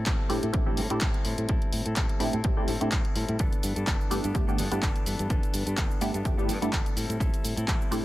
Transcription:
0.06 A1 G3 C4 E4 A4, kick, clap, closed hi-hat
0.29 A2 G3 A3 C4 D4 E4 G4 A4, open hi-hat, tambourine
0.43 A2 C4 E4 A4, closed hi-hat, tambourine
0.53 A1 A3 C4 D4 E4 G4, kick, closed hi-hat
0.66 A3 C4 D4 E4 G4 A4
0.77 A2 G3 C4 E4 A4, open hi-hat, tambourine
0.90 A2 A3 C4 D4 E4 G4 A4, closed hi-hat, tambourine
1.01 A1 G3 C4 E4 A4, kick, clap, closed hi-hat
1.14 closed hi-hat
1.24 A2 G3 C4 E4 A4, open hi-hat, tambourine
1.38 A2, closed hi-hat
1.48 A1 G3 C4 E4 A4, kick, closed hi-hat, tambourine
1.62 closed hi-hat
1.73 A2, open hi-hat, tambourine
1.85 A2 C4 E4 A4, closed hi-hat, tambourine
1.96 A1 G3 C4 E4 A4, kick, clap, closed hi-hat
2.09 closed hi-hat
2.19 A2 G3 A3 C4 D4 E4 G4 A4, open hi-hat, tambourine
2.33 A2 C4 E4 A4, closed hi-hat, tambourine
2.44 A1 A3 C4 D4 E4 G4, kick, closed hi-hat
2.57 A3 C4 D4 E4 G4 A4, muted fingered electric bass stroke
2.67 A2 G3 C4 E4 A4, open hi-hat, tambourine
2.81 A2 A3 C4 D4 E4 G4 A4, closed hi-hat, tambourine
2.91 A1 G3 C4 E4 A4, kick, clap, closed hi-hat
3.04 C4 E4 A4, closed hi-hat
3.15 A2 G3 C4 E4 A4, open hi-hat, tambourine
3.29 A2, closed hi-hat
3.39 G1 E3 B3 D4 A4, kick, closed hi-hat, shaker
3.53 closed hi-hat, shaker
3.63 G2, open hi-hat, tambourine, shaker
3.76 G2 B3 D4 A4, closed hi-hat, tambourine, shaker
3.87 G1 E3 B3 D4 A4, kick, clap, closed hi-hat, shaker
4.01 shaker
4.10 G2 E3 A3 B3 D4 E4 G4 A4, open hi-hat, tambourine, shaker
4.23 G2 B3 D4 A4, closed hi-hat, tambourine, shaker
4.34 G1 A3 B3 D4 E4 G4, kick, closed hi-hat, shaker
4.47 A3 B3 D4 E4 G4 A4, shaker
4.58 G2 E3 B3 D4 A4, open hi-hat, tambourine, shaker
4.71 G2 A3 B3 D4 E4 G4 A4, closed hi-hat, tambourine, shaker
4.82 G1 E3 B3 D4 A4, kick, clap, closed hi-hat, shaker
4.96 closed hi-hat, shaker
5.05 G2 E3 B3 D4 A4, open hi-hat, tambourine, shaker
5.19 G2, closed hi-hat, tambourine, shaker
5.30 G1 E3 B3 D4 A4, kick, closed hi-hat, shaker
5.43 closed hi-hat, shaker
5.54 G2, open hi-hat, tambourine, shaker
5.66 G2 B3 D4 A4, closed hi-hat, tambourine, shaker
5.77 G1 E3 B3 D4 A4, kick, clap, closed hi-hat, shaker
5.91 shaker
6.01 G2 E3 A3 B3 D4 E4 G4 A4, open hi-hat, tambourine, shaker
6.14 G2 B3 D4 A4, closed hi-hat, tambourine, shaker
6.24 G1 A3 B3 D4 E4 G4, kick, closed hi-hat, tambourine, shaker
6.38 A3 B3 D4 E4 G4 A4, shaker
6.48 G2 E3 B3 D4 A4, open hi-hat, tambourine, shaker
6.61 G2 A3 B3 D4 E4 G4 A4, closed hi-hat, tambourine, shaker
6.72 G1 E3 B3 D4 A4, kick, clap, closed hi-hat, shaker
6.86 closed hi-hat, shaker
6.96 A2 G3 C4 E4 A4, open hi-hat, tambourine, shaker
7.09 A2, closed hi-hat, tambourine, shaker
7.20 A1 G3 C4 E4 A4, kick, closed hi-hat, tambourine, shaker
7.34 closed hi-hat, shaker
7.44 A2, open hi-hat, tambourine, shaker
7.56 A2 C4 E4 A4, closed hi-hat, tambourine, shaker
7.67 A1 G3 C4 E4 A4, kick, clap, closed hi-hat, shaker
7.82 shaker
7.91 A2 G3 A3 C4 D4 E4 G4 A4, open hi-hat, tambourine, shaker

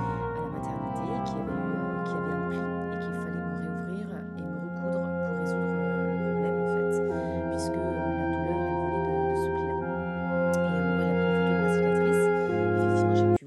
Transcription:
Already playing: A#1 A#3 C#4 F#4 A#4
0.49 C2 A#3 C4 E4 G4
1.45 F2 G#3 C4 F4
2.44 C4
2.91 A#3
3.88 G#3
4.35 F2 C4 F5 G#5
4.81 C5
5.28 A#4
6.20 G#4
7.10 E2 E4 G5 A#5
8.46 F4
8.92 G4
9.81 F2 C4 F5 G#5
10.26 C5
10.71 A#4
11.60 G#4
12.49 G#2 F4

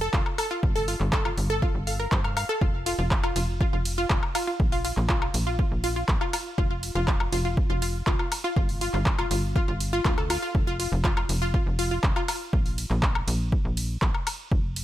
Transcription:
0.01 A4 A5
0.13 F1 F4 F5, kick, clap
0.26 high woodblock
0.38 A4 A5, open hi-hat, high woodblock
0.51 F4 F5
0.63 G1, kick
0.76 A4 A5, open hi-hat
0.88 F4 F5, open hi-hat
1.00 G1, clap
1.13 A4 A5, kick, clap
1.25 F4 F5, high woodblock
1.38 G1, open hi-hat
1.50 A4 A5
1.62 F4 F5, kick
1.75 G1
1.87 F5 F6, open hi-hat
2.00 A#4 A#5
2.12 G2 C5 C6, kick, clap
2.24 F5 F6, high woodblock
2.37 F5 F6, open hi-hat, high woodblock
2.49 A4 A5
2.61 F1 F4 F5, kick
2.86 F4 F5, open hi-hat, ride
2.99 F1 F4 F5
3.11 kick, clap
3.23 F4 F5, high woodblock
3.36 F1 F4 F5, open hi-hat, ride
3.61 F4 F5, kick
3.73 F1 F4 F5
3.85 open hi-hat, ride
3.98 F4 F5
4.10 F1 F4 F5, kick, clap
4.23 high woodblock
4.35 F4 F5, open hi-hat, ride, high woodblock
4.48 F4 F5
4.60 A#1, kick
4.72 F4 F5, open hi-hat
4.85 F4 F5, open hi-hat, ride
4.97 A#1, clap
5.09 F4 F5, kick, clap
5.22 F4 F5, high woodblock
5.34 A#1, open hi-hat, ride
5.47 F4 F5
5.59 F4 F5, kick
5.71 A#1
5.84 F4 F5, open hi-hat, ride
5.96 F4 F5
6.08 A#1, kick, clap
6.21 F4 F5, high woodblock
6.33 F4 F5, open hi-hat, ride, high woodblock
6.58 F1 F4 F5, kick
6.71 F4 F5
6.83 open hi-hat, ride
6.95 F1 F4 F5
7.08 F4 F5, kick, clap
7.20 high woodblock
7.32 F1 F4 F5, open hi-hat, ride
7.45 F4 F5
7.57 kick
7.70 F1 F4 F5
7.82 F4 F5, open hi-hat, ride
8.07 F1 F4 F5, kick, clap
8.19 F4 F5, high woodblock
8.32 open hi-hat, ride, high woodblock
8.44 F4 F5
8.56 G1 F4 F5, kick
8.69 open hi-hat
8.81 F4 F5, open hi-hat, ride
8.94 G1 F4 F5, clap
9.06 kick, clap
9.19 F4 F5, high woodblock
9.31 G1 F4 F5, open hi-hat, ride
9.56 F4 F5, kick
9.68 G1 F4 F5
9.80 open hi-hat, ride
9.93 F4 F5
10.05 D2 F4 F5, kick, clap
10.18 A4 A5, high woodblock
10.30 F4 F5, open hi-hat, ride, high woodblock
10.42 F4 F5
10.55 F1, kick
10.67 F4 F5
10.80 F4 F5, open hi-hat, ride
10.92 F1
11.04 F4 F5, kick, clap
11.17 F4 F5, high woodblock
11.29 F1, open hi-hat, ride
11.42 F4 F5
11.54 F4 F5, kick
11.66 F1
11.79 F4 F5, open hi-hat, ride
11.91 F4 F5
12.04 F1, kick, clap
12.16 F4 F5, high woodblock
12.28 F4 F5, open hi-hat, ride, high woodblock
12.53 A#1, kick
12.66 open hi-hat
12.78 open hi-hat, ride
12.90 A#1, clap
13.03 kick, clap
13.15 high woodblock
13.28 A#1, open hi-hat, ride
13.52 kick
13.65 A#1
13.77 open hi-hat, ride
14.02 A#1, kick, clap
14.14 high woodblock
14.27 open hi-hat, ride, high woodblock
14.52 F1, kick
14.76 open hi-hat, ride

